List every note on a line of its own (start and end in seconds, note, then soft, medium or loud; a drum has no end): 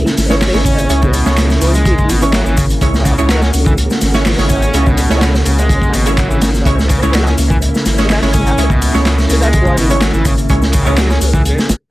0.00 11.77 C#3 medium
0.00 0.27 G#3 medium
0.00 11.77 A#3 medium
0.00 0.27 C#4 medium
0.00 0.27 E4 medium
0.00 2.80 E4 loud
0.00 0.27 C#5 loud
0.06 snare soft
0.06 shaker soft
0.17 0.51 G#1 medium
0.17 snare medium
0.17 closed hi-hat medium
0.17 open hi-hat medium
0.17 shaker medium
0.30 0.42 G#3 medium
0.30 0.42 C#4 medium
0.30 0.42 E4 medium
0.30 0.42 C#5 loud
0.30 snare medium
0.30 shaker soft
0.41 snare loud
0.41 clap loud
0.41 open hi-hat medium
0.41 shaker soft
0.54 0.86 G#1 medium
0.54 0.87 G#3 medium
0.54 0.87 C#4 medium
0.54 0.87 E4 medium
0.54 0.87 C#5 medium
0.54 snare medium
0.54 shaker soft
0.65 1.01 C#4 loud
0.65 kick loud
0.65 closed hi-hat medium
0.65 open hi-hat medium
0.65 shaker medium
0.78 closed hi-hat soft
0.78 shaker soft
0.89 1.23 C#2 loud
0.89 1.03 G#3 medium
0.89 1.03 C#4 medium
0.89 1.03 E4 medium
0.89 1.03 C#5 medium
0.89 closed hi-hat medium
0.89 shaker soft
1.02 1.49 B2 loud
1.02 kick loud
1.02 shaker soft
1.14 closed hi-hat medium
1.14 open hi-hat medium
1.14 shaker medium
1.26 1.58 C#2 loud
1.26 1.38 G#3 medium
1.26 1.38 C#4 medium
1.26 1.38 E4 medium
1.26 1.38 C#5 medium
1.26 snare soft
1.26 shaker soft
1.37 snare loud
1.37 clap loud
1.37 closed hi-hat loud
1.37 shaker soft
1.50 snare medium
1.50 shaker soft
1.61 1.95 C#2 loud
1.61 1.73 C#3 medium
1.61 closed hi-hat medium
1.61 open hi-hat medium
1.61 shaker medium
1.74 2.08 G#3 medium
1.74 closed hi-hat soft
1.74 shaker soft
1.85 kick loud
1.85 closed hi-hat medium
1.85 shaker soft
1.98 kick medium
1.98 shaker soft
2.09 2.43 G#1 medium
2.09 2.20 B2 medium
2.09 closed hi-hat medium
2.09 open hi-hat medium
2.09 shaker medium
2.22 2.79 G#3 medium
2.22 2.79 C#4 medium
2.22 2.79 E4 medium
2.22 2.79 C#5 medium
2.22 closed hi-hat soft
2.22 shaker soft
2.33 2.45 F#3 medium
2.33 snare loud
2.33 clap loud
2.33 closed hi-hat medium
2.33 shaker soft
2.46 2.78 G#1 medium
2.46 2.57 E3 medium
2.46 shaker soft
2.57 2.64 C#3 medium
2.57 kick loud
2.57 closed hi-hat medium
2.57 open hi-hat medium
2.57 shaker medium
2.70 closed hi-hat soft
2.70 shaker soft
2.81 3.15 C#2 loud
2.81 2.95 G#3 medium
2.81 2.95 C#4 medium
2.81 2.95 E4 medium
2.81 6.64 F#4 loud
2.81 2.95 C#5 medium
2.81 kick loud
2.81 closed hi-hat loud
2.81 shaker soft
2.94 snare medium
2.94 shaker soft
3.05 3.16 C#3 loud
3.05 kick loud
3.05 closed hi-hat medium
3.05 open hi-hat medium
3.05 shaker medium
3.18 3.50 C#2 loud
3.18 3.28 C#3 medium
3.18 4.11 G#3 medium
3.18 4.11 C#4 medium
3.18 4.11 E4 medium
3.18 4.11 C#5 loud
3.18 shaker soft
3.29 3.41 F#3 medium
3.29 snare loud
3.29 clap loud
3.29 closed hi-hat medium
3.29 shaker soft
3.42 3.48 C#4 medium
3.42 snare soft
3.42 shaker soft
3.54 3.87 C#2 medium
3.54 closed hi-hat medium
3.54 open hi-hat medium
3.54 shaker medium
3.66 3.72 E3 medium
3.66 kick loud
3.66 shaker soft
3.78 closed hi-hat medium
3.78 shaker soft
3.90 snare soft
3.90 shaker soft
4.01 4.35 G#1 medium
4.01 snare soft
4.01 closed hi-hat medium
4.01 open hi-hat medium
4.01 shaker medium
4.14 4.26 G#3 medium
4.14 4.26 C#4 medium
4.14 4.26 E4 medium
4.14 4.26 C#5 loud
4.14 snare medium
4.14 shaker soft
4.25 snare loud
4.25 clap loud
4.25 open hi-hat medium
4.25 shaker soft
4.38 4.71 G#1 loud
4.38 4.71 G#3 medium
4.38 4.71 C#4 medium
4.38 4.71 E4 medium
4.38 4.71 C#5 medium
4.38 snare medium
4.38 shaker soft
4.50 4.85 C#4 loud
4.50 kick loud
4.50 closed hi-hat medium
4.50 open hi-hat medium
4.50 shaker medium
4.62 closed hi-hat soft
4.62 shaker soft
4.74 5.07 C#2 loud
4.74 4.87 G#3 medium
4.74 4.87 C#4 medium
4.74 4.87 E4 medium
4.74 4.87 C#5 medium
4.74 closed hi-hat medium
4.74 shaker soft
4.86 5.33 B2 loud
4.86 kick loud
4.86 shaker soft
4.97 closed hi-hat medium
4.97 open hi-hat medium
4.97 shaker medium
5.09 5.43 C#2 loud
5.09 5.22 G#3 medium
5.09 5.22 C#4 medium
5.09 5.22 E4 medium
5.09 5.22 C#5 medium
5.09 snare soft
5.09 shaker soft
5.21 snare loud
5.21 clap loud
5.21 closed hi-hat medium
5.21 shaker soft
5.34 snare medium
5.34 shaker soft
5.45 5.79 C#2 loud
5.45 5.57 C#3 medium
5.45 closed hi-hat medium
5.45 open hi-hat medium
5.45 shaker medium
5.58 5.93 G#3 medium
5.58 closed hi-hat soft
5.58 shaker soft
5.69 kick loud
5.69 closed hi-hat medium
5.69 shaker soft
5.82 kick loud
5.82 shaker soft
5.93 6.27 G#1 medium
5.93 6.05 B2 medium
5.93 closed hi-hat medium
5.93 open hi-hat medium
5.93 shaker medium
6.06 6.63 G#3 medium
6.06 6.63 C#4 medium
6.06 6.63 E4 medium
6.06 6.63 C#5 medium
6.06 closed hi-hat soft
6.06 shaker soft
6.18 6.29 F#3 medium
6.18 kick loud
6.18 clap loud
6.18 closed hi-hat medium
6.18 shaker soft
6.30 6.63 G#1 medium
6.30 6.41 E3 medium
6.30 shaker soft
6.42 6.48 C#3 medium
6.42 snare loud
6.42 closed hi-hat medium
6.42 open hi-hat medium
6.42 shaker medium
6.54 snare soft
6.54 shaker soft
6.65 6.99 C#2 loud
6.65 6.79 G#3 medium
6.65 6.79 C#4 medium
6.65 10.48 E4 loud
6.65 6.79 E4 medium
6.65 6.79 C#5 medium
6.65 kick loud
6.65 closed hi-hat medium
6.65 shaker soft
6.79 snare soft
6.79 shaker soft
6.89 7.01 C#3 loud
6.89 kick medium
6.89 closed hi-hat medium
6.89 open hi-hat medium
6.89 shaker medium
7.02 7.35 C#2 loud
7.02 7.12 C#3 medium
7.02 7.95 G#3 medium
7.02 7.95 C#4 medium
7.02 7.95 E4 medium
7.02 7.95 C#5 loud
7.02 shaker soft
7.13 7.25 F#3 medium
7.13 snare loud
7.13 clap loud
7.13 closed hi-hat loud
7.13 shaker soft
7.26 7.32 C#4 medium
7.26 snare soft
7.26 shaker soft
7.38 7.71 C#2 medium
7.38 closed hi-hat medium
7.38 open hi-hat medium
7.38 shaker medium
7.50 7.56 E3 medium
7.50 kick medium
7.50 shaker soft
7.62 closed hi-hat medium
7.62 shaker soft
7.75 snare soft
7.75 shaker soft
7.86 8.19 G#1 medium
7.86 snare medium
7.86 closed hi-hat medium
7.86 open hi-hat medium
7.86 shaker medium
7.98 8.10 G#3 medium
7.98 8.10 C#4 medium
7.98 8.10 E4 medium
7.98 8.10 C#5 loud
7.98 snare medium
7.98 shaker soft
8.10 snare loud
8.10 clap loud
8.10 open hi-hat medium
8.10 shaker soft
8.22 8.54 G#1 medium
8.22 8.55 G#3 medium
8.22 8.55 C#4 medium
8.22 8.55 E4 medium
8.22 8.55 C#5 medium
8.22 snare medium
8.22 shaker soft
8.34 8.69 C#4 loud
8.34 kick loud
8.34 closed hi-hat medium
8.34 open hi-hat medium
8.34 shaker medium
8.47 closed hi-hat soft
8.47 shaker soft
8.57 8.91 C#2 loud
8.57 8.71 G#3 medium
8.57 8.71 C#4 medium
8.57 8.71 E4 medium
8.57 8.71 C#5 medium
8.57 closed hi-hat medium
8.57 shaker soft
8.70 9.17 B2 loud
8.70 kick loud
8.70 shaker soft
8.82 closed hi-hat medium
8.82 open hi-hat medium
8.82 shaker medium
8.94 9.26 C#2 loud
8.94 9.06 G#3 medium
8.94 9.06 C#4 medium
8.94 9.06 E4 medium
8.94 9.06 C#5 loud
8.94 snare soft
8.94 shaker soft
9.05 snare loud
9.05 clap loud
9.05 closed hi-hat medium
9.05 shaker soft
9.18 snare soft
9.18 shaker soft
9.30 9.63 C#2 medium
9.30 9.41 C#3 medium
9.30 closed hi-hat medium
9.30 open hi-hat medium
9.30 shaker medium
9.42 9.77 G#3 medium
9.42 closed hi-hat soft
9.42 shaker soft
9.53 kick loud
9.53 closed hi-hat medium
9.53 shaker soft
9.65 kick loud
9.65 shaker soft
9.77 10.11 G#1 medium
9.77 9.89 B2 medium
9.77 closed hi-hat medium
9.77 open hi-hat medium
9.77 shaker medium
9.90 10.47 G#3 medium
9.90 10.47 C#4 medium
9.90 10.47 E4 medium
9.90 10.47 C#5 medium
9.90 closed hi-hat soft
9.90 shaker soft
10.01 10.13 F#3 medium
10.01 snare loud
10.01 clap loud
10.01 closed hi-hat medium
10.01 shaker soft
10.14 10.46 G#1 medium
10.14 10.25 E3 medium
10.14 shaker soft
10.25 10.32 C#3 medium
10.25 kick loud
10.25 closed hi-hat medium
10.25 open hi-hat medium
10.25 shaker medium
10.38 closed hi-hat soft
10.38 shaker soft
10.49 10.83 C#2 loud
10.49 10.63 G#3 medium
10.49 10.63 C#4 medium
10.49 10.63 E4 medium
10.49 11.77 G#4 loud
10.49 10.63 C#5 medium
10.49 kick loud
10.49 closed hi-hat medium
10.49 shaker soft
10.62 snare medium
10.62 shaker soft
10.73 10.85 C#3 loud
10.73 kick loud
10.73 closed hi-hat medium
10.73 open hi-hat medium
10.73 shaker medium
10.86 11.18 C#2 loud
10.86 10.96 C#3 medium
10.86 11.77 G#3 medium
10.86 11.77 C#4 medium
10.86 11.77 E4 medium
10.86 11.77 C#5 loud
10.86 shaker soft
10.97 11.10 F#3 medium
10.97 snare loud
10.97 clap loud
10.97 closed hi-hat medium
10.97 shaker soft
11.10 11.16 C#4 medium
11.10 snare soft
11.10 shaker soft
11.21 11.54 C#2 loud
11.21 closed hi-hat medium
11.21 open hi-hat medium
11.21 shaker medium
11.34 11.40 E3 medium
11.34 kick loud
11.34 shaker soft
11.45 closed hi-hat medium
11.45 shaker soft
11.58 snare medium
11.58 shaker soft
11.69 11.77 G#1 medium
11.69 snare loud
11.69 closed hi-hat medium
11.69 open hi-hat medium
11.69 shaker medium